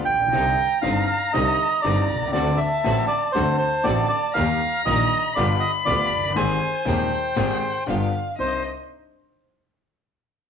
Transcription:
0.05 0.33 A#1 soft
0.05 0.78 G5 loud
0.13 0.20 A1 soft
0.20 0.26 A#1 medium
0.27 0.33 B1 medium
0.27 2.30 A#5 medium
0.32 0.54 C2 medium
0.32 0.55 C2 medium
0.32 0.54 C3 medium
0.32 0.54 D3 medium
0.32 0.54 G3 medium
0.32 0.54 C4 medium
0.32 0.54 D4 medium
0.32 0.54 D#4 medium
0.82 1.04 G1 medium
0.82 1.05 G1 medium
0.82 1.04 G2 medium
0.82 1.04 D3 medium
0.82 1.04 G3 medium
0.82 1.04 C4 medium
0.82 1.05 C4 medium
0.82 1.05 D4 medium
0.82 1.04 D#4 medium
0.82 1.05 D#4 medium
0.82 1.06 F5 loud
1.07 1.31 F5 medium
1.33 1.55 C2 medium
1.33 1.56 C2 medium
1.33 1.55 C3 medium
1.33 1.55 D3 medium
1.33 1.55 G3 medium
1.33 1.55 C4 medium
1.33 1.55 D4 medium
1.33 1.55 D#4 medium
1.33 1.80 D#5 medium
1.82 2.06 G1 medium
1.82 2.06 G2 medium
1.82 2.05 D3 medium
1.82 2.05 G3 medium
1.82 2.05 C4 medium
1.82 2.06 D4 medium
1.82 2.06 D#4 medium
1.82 2.31 D5 medium
2.10 2.35 C2 medium
2.14 2.21 B1 medium
2.21 2.28 C2 medium
2.27 2.34 C#2 medium
2.33 2.55 D2 medium
2.33 2.56 D2 loud
2.33 2.55 D3 medium
2.33 2.55 A3 medium
2.33 2.55 C4 medium
2.33 2.56 C4 medium
2.33 2.56 D4 medium
2.33 2.55 F#4 medium
2.33 2.56 F#4 medium
2.33 2.60 D5 medium
2.33 3.31 A5 loud
2.57 3.05 E5 medium
2.84 3.06 A1 medium
2.84 3.06 A2 medium
2.84 3.06 D3 medium
2.84 3.06 A3 medium
2.84 3.06 C4 medium
2.84 3.06 D4 medium
2.84 3.06 F#4 medium
3.08 3.32 D5 medium
3.32 3.57 D2 loud
3.32 3.57 D3 loud
3.32 3.56 A3 medium
3.32 3.56 C4 medium
3.32 3.56 D4 medium
3.32 3.57 F#4 medium
3.32 3.57 C5 medium
3.32 4.31 A5 loud
3.36 3.57 D2 medium
3.58 3.85 C5 medium
3.84 4.06 A1 medium
3.84 4.07 A1 loud
3.84 4.06 A2 medium
3.84 4.06 D3 medium
3.84 4.06 A3 medium
3.84 4.06 C4 medium
3.84 4.07 C4 medium
3.84 4.07 D4 medium
3.84 4.06 F#4 medium
3.84 4.07 F#4 medium
3.84 4.07 D5 medium
4.09 4.33 D5 medium
4.34 4.57 D#2 medium
4.34 4.57 D#2 loud
4.34 4.57 D#3 medium
4.34 4.57 G3 medium
4.34 4.56 A#3 medium
4.34 4.57 A#3 medium
4.34 4.57 D#4 medium
4.34 4.57 G4 medium
4.34 4.81 F5 loud
4.34 5.36 A#5 loud
4.85 5.07 A#1 loud
4.85 5.07 A#1 medium
4.85 5.07 A#2 medium
4.85 5.07 D#3 medium
4.85 5.07 G3 medium
4.85 5.07 A#3 medium
4.85 5.08 D#4 medium
4.85 5.07 G4 medium
4.85 5.08 G4 medium
4.85 5.32 D#5 medium
5.34 5.57 G1 loud
5.34 5.58 G1 loud
5.34 5.57 G2 loud
5.34 5.57 D3 medium
5.34 5.57 G3 medium
5.34 5.57 B3 medium
5.34 5.57 F4 medium
5.34 5.58 F4 loud
5.34 5.57 G4 loud
5.34 5.47 D5 medium
5.34 6.38 B5 loud
5.60 5.72 D#5 medium
5.85 6.07 D2 medium
5.85 6.08 D2 medium
5.85 6.07 D3 medium
5.85 6.07 G3 medium
5.85 6.07 B3 medium
5.85 6.07 F4 medium
5.85 6.08 F4 medium
5.85 6.08 G4 medium
5.85 6.32 D5 medium
6.12 6.36 F#1 medium
6.16 6.23 F1 soft
6.24 6.30 F#1 medium
6.30 6.36 G1 medium
6.35 6.57 G#1 medium
6.35 6.58 G#1 loud
6.35 6.57 G#2 medium
6.35 6.57 D#3 medium
6.35 6.57 G#3 medium
6.35 6.57 C4 medium
6.35 6.58 C4 medium
6.35 6.57 G4 medium
6.35 6.58 G4 medium
6.35 6.58 G#4 medium
6.35 7.84 C5 medium
6.35 6.88 G#5 loud
6.85 7.07 D#1 medium
6.85 7.07 D#2 medium
6.85 7.07 D#3 medium
6.85 7.07 G#3 medium
6.85 7.07 C4 medium
6.85 7.08 C4 medium
6.85 7.07 G4 medium
6.85 7.08 G4 medium
6.85 7.08 G#4 medium
6.85 7.90 G5 medium
7.36 7.58 G#1 medium
7.36 7.58 G#2 medium
7.36 7.58 D#3 medium
7.36 7.58 G#3 medium
7.36 7.58 C4 medium
7.36 7.58 G4 medium
7.36 7.58 G#4 medium
7.86 8.09 G1 medium
7.86 8.10 G1 medium
7.86 8.09 G2 medium
7.86 8.09 D3 medium
7.86 8.09 G3 medium
7.86 8.09 B3 medium
7.86 8.09 F4 medium
7.86 8.10 F4 medium
7.86 8.10 G4 medium
7.86 8.38 F5 medium
8.38 8.60 C2 medium
8.38 8.60 C4 medium
8.38 8.60 D4 medium
8.38 8.60 D4 soft
8.38 8.60 D#4 medium
8.38 8.60 D#4 soft
8.38 8.60 C5 medium
8.38 8.63 C5 medium
8.38 8.62 D#5 medium

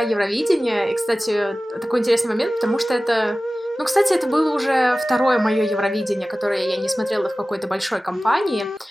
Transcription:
0.00 0.13 D5 medium
0.38 0.57 A#4 medium
0.58 1.14 A#4 medium
0.58 0.62 C5 medium
1.13 1.64 A4 medium
1.64 1.75 A4 medium
1.75 3.77 A#4 medium
3.76 4.31 C5 medium
4.30 4.89 A#4 medium
4.90 5.49 D#5 medium
5.47 6.03 D5 medium
6.01 7.80 C5 medium
8.11 8.77 G4 medium

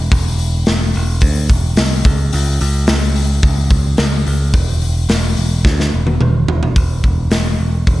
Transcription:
0.12 0.63 E1 loud
0.12 kick loud
0.12 open hi-hat medium
0.38 open hi-hat medium
0.66 0.92 E1 loud
0.66 snare loud
0.66 open hi-hat medium
0.94 1.21 E1 medium
0.94 open hi-hat medium
1.21 1.47 D2 medium
1.21 kick loud
1.21 open hi-hat loud
1.48 1.75 E1 medium
1.48 kick medium
1.48 open hi-hat medium
1.77 2.03 C2 medium
1.77 snare loud
1.77 open hi-hat medium
2.04 2.30 C#2 loud
2.04 kick loud
2.04 open hi-hat medium
2.33 2.59 C#2 loud
2.33 open hi-hat medium
2.60 2.86 C#2 loud
2.60 open hi-hat medium
2.87 3.40 C#2 medium
2.87 snare loud
2.87 open hi-hat medium
3.15 open hi-hat medium
3.43 3.94 C#2 medium
3.43 kick loud
3.43 open hi-hat medium
3.70 kick medium
3.70 open hi-hat medium
3.97 4.24 C#2 loud
3.97 snare loud
3.97 open hi-hat medium
4.26 4.52 C#2 medium
4.26 open hi-hat medium
4.53 5.05 E1 loud
4.53 kick loud
4.53 open hi-hat medium
4.81 open hi-hat medium
5.09 5.34 E1 loud
5.09 snare loud
5.09 open hi-hat medium
5.37 5.63 E1 medium
5.37 open hi-hat medium
5.65 5.90 D2 medium
5.65 kick loud
5.65 snare medium
5.80 snare medium
5.94 6.19 E1 medium
6.07 high tom medium
6.21 6.46 E1 loud
6.21 mid tom medium
6.48 6.74 E1 medium
6.48 floor tom loud
6.63 floor tom medium
6.76 7.01 E1 medium
6.76 kick loud
6.76 open hi-hat medium
7.04 7.28 E1 loud
7.04 kick medium
7.30 7.55 E1 medium
7.30 snare loud
7.30 open hi-hat medium
7.58 7.83 E1 medium
7.87 8.00 E1 medium
7.87 kick loud
7.87 open hi-hat medium

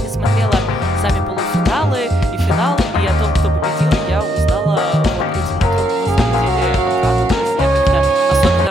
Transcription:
0.00 3.04 G#3 medium
0.00 0.78 A#3 medium
0.00 3.03 G4 medium
0.00 0.78 C5 medium
0.14 0.22 G#1 loud
0.24 0.45 G#2 medium
0.24 0.61 C3 medium
0.24 0.61 G#3 medium
0.24 0.61 A#3 medium
0.24 0.61 G4 medium
0.24 0.51 F5 medium
0.24 open hi-hat medium
0.40 closed hi-hat soft
0.52 0.73 G#1 medium
0.52 0.68 D#5 medium
0.52 kick loud
0.52 snare loud
0.52 closed hi-hat medium
0.68 0.81 C3 loud
0.68 0.81 G#3 medium
0.68 0.81 A#3 medium
0.68 0.81 G4 loud
0.68 1.07 C5 medium
0.80 1.21 F1 medium
0.80 1.29 F3 medium
0.80 0.88 G3 medium
0.80 3.05 D#4 medium
0.80 1.30 D#4 medium
0.80 1.30 G4 loud
0.80 3.05 F5 medium
0.80 open hi-hat soft
0.87 1.33 G#3 medium
0.98 closed hi-hat soft
1.09 kick loud
1.09 closed hi-hat medium
1.37 2.33 F3 medium
1.37 2.33 G#3 medium
1.37 2.33 D#4 medium
1.37 2.34 G4 medium
1.37 open hi-hat medium
1.53 1.63 F3 loud
1.53 closed hi-hat soft
1.65 kick loud
1.65 snare loud
1.65 closed hi-hat medium
1.82 1.91 G#2 medium
1.95 open hi-hat medium
2.10 2.19 F2 medium
2.10 closed hi-hat soft
2.22 kick loud
2.22 closed hi-hat medium
2.39 2.53 F2 loud
2.39 snare soft
2.50 2.87 F3 medium
2.50 2.71 F3 loud
2.50 2.87 G#3 medium
2.50 2.87 D#4 medium
2.50 2.87 G4 medium
2.50 open hi-hat medium
2.66 closed hi-hat soft
2.78 kick loud
2.78 snare loud
2.78 closed hi-hat medium
2.94 3.04 F2 medium
2.94 3.07 F3 loud
2.94 3.07 G#3 medium
2.94 3.08 D#4 medium
2.94 3.06 F4 loud
3.06 3.24 D#2 medium
3.06 3.55 D#3 medium
3.06 3.55 A#3 medium
3.06 3.56 C#4 medium
3.06 5.44 C#4 medium
3.06 3.15 F4 medium
3.06 5.44 G4 medium
3.06 5.44 A#4 medium
3.06 5.44 D#5 loud
3.06 open hi-hat medium
3.14 3.59 G4 medium
3.24 3.33 D2 medium
3.24 closed hi-hat soft
3.35 3.56 D#2 medium
3.35 kick loud
3.35 closed hi-hat medium
3.62 4.59 D#3 medium
3.62 4.59 A#3 medium
3.62 4.59 C#4 medium
3.62 4.60 A#4 medium
3.62 open hi-hat medium
3.79 3.89 D#3 medium
3.79 closed hi-hat soft
3.91 kick loud
3.91 snare loud
3.91 closed hi-hat medium
4.09 4.17 D#2 medium
4.21 open hi-hat medium
4.36 4.46 D#2 loud
4.36 closed hi-hat soft
4.48 kick loud
4.48 closed hi-hat medium
4.66 4.74 D#3 medium
4.77 5.13 D#3 medium
4.77 5.13 A#3 medium
4.77 5.13 C#4 medium
4.77 5.14 G4 medium
4.77 open hi-hat medium
4.92 5.02 D#3 medium
4.92 closed hi-hat soft
5.04 5.16 A#1 medium
5.04 kick loud
5.04 snare loud
5.04 closed hi-hat medium
5.20 5.61 D#3 loud
5.20 5.61 A#3 loud
5.20 5.60 C#4 medium
5.20 5.62 G4 loud
5.34 5.45 E1 medium
5.34 open hi-hat medium
5.50 5.58 F1 medium
5.50 closed hi-hat soft
5.60 5.81 F#1 medium
5.60 6.20 F#3 medium
5.60 7.57 F#3 medium
5.60 7.57 A#3 medium
5.60 6.20 C#4 medium
5.60 7.55 C#4 medium
5.60 8.68 C#4 medium
5.60 6.21 F4 medium
5.60 7.55 A#4 medium
5.60 6.21 A#4 medium
5.60 7.55 F5 loud
5.60 7.57 F5 medium
5.60 kick loud
5.60 closed hi-hat medium
5.65 6.09 A#4 medium
5.78 closed hi-hat medium
5.89 open hi-hat medium
6.05 6.15 F#1 medium
6.05 6.50 G#4 medium
6.05 closed hi-hat soft
6.18 6.47 A#1 medium
6.18 kick loud
6.18 snare loud
6.18 closed hi-hat medium
6.33 6.56 F#3 medium
6.33 6.57 C#4 medium
6.33 6.57 F4 medium
6.33 6.57 A#4 medium
6.33 closed hi-hat soft
6.46 6.77 C2 medium
6.46 6.75 F#4 medium
6.46 open hi-hat medium
6.61 7.55 F#3 medium
6.61 7.55 C#4 medium
6.61 7.55 A#4 medium
6.61 7.55 F5 medium
6.61 closed hi-hat soft
6.74 7.34 F#4 medium
6.74 kick loud
6.74 closed hi-hat medium
6.91 closed hi-hat soft
7.03 7.22 A#1 medium
7.03 open hi-hat medium
7.18 closed hi-hat soft
7.29 7.62 A#4 medium
7.29 kick loud
7.29 snare loud
7.29 closed hi-hat medium
7.46 closed hi-hat soft
7.58 7.79 C#2 medium
7.58 8.41 F3 medium
7.58 8.68 F3 medium
7.58 8.68 G#3 medium
7.58 8.41 C#4 medium
7.58 8.68 D#4 medium
7.58 8.42 D#4 medium
7.58 8.68 F4 medium
7.58 8.42 C#5 medium
7.58 8.68 C#5 loud
7.58 8.68 D#5 medium
7.58 8.68 G#5 medium
7.58 open hi-hat soft
7.76 closed hi-hat soft
7.86 8.07 C#2 medium
7.86 kick loud
7.86 closed hi-hat medium
8.03 closed hi-hat medium
8.15 open hi-hat medium
8.31 8.40 C#2 medium
8.31 closed hi-hat soft
8.43 8.63 F2 medium
8.43 kick loud
8.43 snare loud
8.43 closed hi-hat medium
8.58 8.68 F3 medium
8.58 8.68 C#4 medium
8.58 8.68 D#4 medium
8.58 8.68 C5 medium
8.58 closed hi-hat soft

